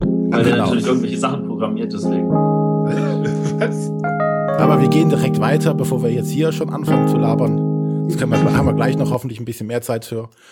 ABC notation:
X:1
M:4/4
L:1/16
Q:"Swing 16ths" 1/4=105
K:Fm
V:1 name="Tine electric piano"
z16 | z12 f e2 d- | d z12 z3 | z16 |]
V:2 name="Tine electric piano"
[F,A,CGA]12- [F,A,CGA]2 [F,A,CA]2 | [E,A,DA]12 z4 | [E,G,B,G]16 | [E,A,CA]8- [E,A,CA]2 [E,A,CA]6 |]